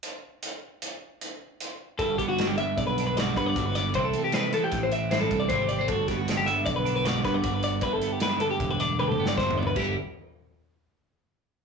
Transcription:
<<
  \new Staff \with { instrumentName = "Clean electric guitar" } { \time 5/4 \key g \major \tempo 4 = 154 r1 r4 | a'8 g'16 fis'8 g'16 e''8 d''16 b'8 b'16 d''8 b'16 d''8 b'16 d''8 | c''16 a'8 g'16 b'8 a'16 g'8 c''16 e''8 c''16 a'8 d''16 c''8 d''16 c''16 | a'8 g'16 fis'8 g'16 e''8 d''16 b'8 b'16 d''8 b'16 d''8 b'16 d''8 |
b'16 a'8 g'16 b'8 a'16 g'8 b'16 d''8 b'16 a'8 d''16 c''8 d''16 b'16 | g'8 r1 r8 | }
  \new Staff \with { instrumentName = "Clean electric guitar" } { \time 5/4 \key g \major << { r1 r4 | e'16 fis'16 b8 d'8 b4 d'8 fis'8 b8 fis'8 b8 | <e a c' e'>8 a8 c'8 a4 c'8 e'8 a8 e'16 g'16 g16 a16 | fis'8 b8 d'8 b4 d'8 fis'8 b8 fis'8 b8 |
e'8 b8 d'8 b4 d'8 g'8 b8 e'8 b8 | <d b d' e'>8 r1 r8 | } \\ { r1 r4 | g,4. d4. g,4 g,4 | c4. e4. g,4 c4 | g,4. d4. g,4 g,4 |
g,4. d4. g,4 g,4 | g,8 r1 r8 | } >> }
  \new Staff \with { instrumentName = "Picked electric bass" } { \clef bass \time 5/4 \key g \major r1 r4 | g,,8 g,,4. b,,4. g,8 g,,4 | c,8 r4. a,,4. c,8 aes,,4 | g,,8 g,,4. b,,4. g,8 g,,4 |
g,,8 r4. e,,4. g,,8 g,,4 | g,,8 r1 r8 | }
  \new DrumStaff \with { instrumentName = "Drums" } \drummode { \time 5/4 hh4 hh4 hh4 hh4 hh4 | <hh bd>8 <hh bd>8 <hh sn>8 hh8 <hh bd>8 hh8 <hh sn>8 <hh bd>8 <hh bd sn>8 <hh sn>8 | <hh bd>8 hh8 <hh sn>8 hh8 <hh bd sn>8 hh8 <hh sn>8 <hh bd>8 <hh bd sn>8 hh8 | <hh bd>8 <hh bd sn>8 <hh sn>8 hh8 <hh bd>8 hh8 <hh sn>8 <hh bd sn>8 <hh bd>8 hh8 |
<hh bd>8 hh8 <hh sn>8 hh8 <hh bd>8 hh8 \tuplet 3/2 { tommh8 tommh8 sn8 <bd sn>8 tomfh8 tomfh8 } | <cymc bd>4 r4 r4 r4 r4 | }
>>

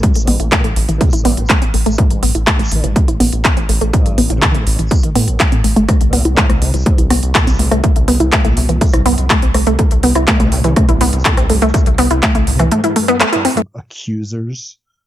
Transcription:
<<
  \new Staff \with { instrumentName = "Synth arpeggio sound" } { \time 4/4 \key a \minor \tempo 4 = 123 a16 r16 b16 e'16 a16 a16 r16 e16 a16 e'16 b16 r16 a16 c'16 a16 a16 | a16 r16 b16 e'16 a16 a16 r16 e16 a16 e'16 b16 r16 a16 c'16 a16 a16 | a16 r16 b16 e'16 a16 a16 r16 e16 a16 e'16 b16 r16 a16 c'16 a16 a16 | a16 r16 b16 e'16 a16 a16 r16 e16 a16 e'16 b16 r16 a16 c'16 a16 a16 |
a16 r16 b16 e'16 a16 a16 r16 e16 a16 e'16 b16 r16 a16 c'16 a16 a16 | a16 r16 b16 e'16 a16 a16 r16 e16 a16 e'16 b16 r16 a16 c'16 a16 a16 | a16 r16 b16 e'16 a16 a16 r16 e16 a16 e'16 a16 b16 a16 e'16 c'16 a16 | }
  \new Staff \with { instrumentName = "Analog synth bass" } { \clef bass \time 4/4 \key a \minor r16 a,,16 a,,16 a,,16 r16 a,,16 a,,16 a,,16 r16 a,,16 a,,16 a,,16 r16 a,,16 a,,16 a,,16 | r16 a,,16 a,,16 a,,16 r16 a,,16 a,,16 a,,16 r16 a,,16 a,,16 a,,16 r16 a,,16 a,,16 a,,16 | r16 a,,16 a,,16 a,,16 r16 a,,16 a,,16 a,,16 r16 a,,16 a,16 a,,16 r16 a,16 a,,16 g,,16 | r16 c,16 c,16 c,16 r16 c,16 c,16 c,16 r16 c,16 c,16 c,16 r16 c,16 c,16 c,16 |
r16 c,16 c,16 c,16 r16 c,16 c,16 c,16 r16 c,16 c,16 c,16 r16 c,16 c,16 c,16 | r16 c,16 c,16 c,16 r16 c,16 c,16 c,16 r16 c,16 c,16 c,16 r16 c,16 c,16 c,16 | r16 c,16 c,16 c,16 r16 c,16 c,16 c,16 r2 | }
  \new DrumStaff \with { instrumentName = "Drums" } \drummode { \time 4/4 <hh bd>16 hh16 hho16 hh16 <hc hh bd>16 hh16 hho16 hh16 <hh bd>16 hh16 hho16 hh16 <hc hh bd>16 hh16 hho16 hh16 | <hh bd>16 hh16 hho16 hh16 <hc hh bd>16 hh16 hho16 hh16 <hh bd>16 hh16 hho16 hh16 <hc hh bd>16 hh16 hho16 hh16 | <hh bd>16 hh16 hho16 hh16 <hc hh bd>16 hh16 hho16 hh16 <hh bd>16 hh16 hho16 hh16 <hc hh bd>16 hh16 hho16 hh16 | <hh bd ss>16 hh16 hho16 hh16 <hc hh bd>16 <hh ss>16 hho16 hh16 <hh bd>16 hh16 <hho ss>16 hh16 <hc hh bd>16 hh16 hho16 <hh ss>16 |
<hh bd>16 hh16 hho16 hh16 <hc hh bd ss>16 hh16 hho16 hh16 <hh bd>16 <hh ss>16 hho16 hh16 <hc hh bd>16 hh16 <hho ss>16 hh16 | <hh bd>16 hh16 hho16 <hh ss>16 <hc hh bd>16 hh16 hho16 hh16 <hh bd ss>16 hh16 hho16 hh16 <hc hh bd>16 <hh ss>16 hho16 hh16 | <hh bd>16 hh16 <hho ss>16 hh16 <hc hh bd>16 hh16 hho16 <hh ss>16 hh16 hh16 hho16 hh16 <hc hh ss>16 hh16 hho16 hh16 | }
>>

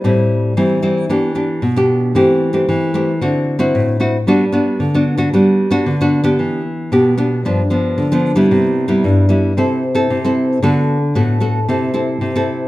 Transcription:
\new Staff \with { instrumentName = "Nylon-string guitar" } { \time 4/4 \key g \major \tempo 4 = 113 << { <g c' e'>4 <g c' e'>8 <g c' e'>8 <b d' g'>8 <b d' g'>8 r16 <b d' g'>8. | <a c' g'>8. <a c' g'>8. <a c' g'>16 r16 <c' e' fis'>8. <c' e' fis'>8. <c' e' fis'>16 r16 | <b d' fis'>16 r16 <b d' fis'>8. <b d' fis'>8 <b d' fis'>16 <b d' fis'>8. <b d' fis'>8 <b d' fis'>8 <b d' g'>16~ | \key e \minor <b d' g'>8 r8 <b d' g'>8 <b d' g'>8 <f b d'>16 r16 <f b d'>8. <f b d'>8 <g b e'>16~ |
<g b e'>8. <g b e'>8. <g b e'>8 <c' e' a'>8 r16 <c' e' a'>8 <c' e' a'>8. | <b fis' a'>8. r16 <b fis' a'>8 <b fis' a'>16 r16 <c' e' a'>8 <c' e' a'>8. <c' e' a'>8. | } \\ { a,4 e4 e4 b,4 | e4 e4 d4 a,4 | g4 d4 g4 d4 | e4 b,4 g,4 d4 |
c4 g,4 c4 c4 | d4 a,4 c4 c4 | } >> }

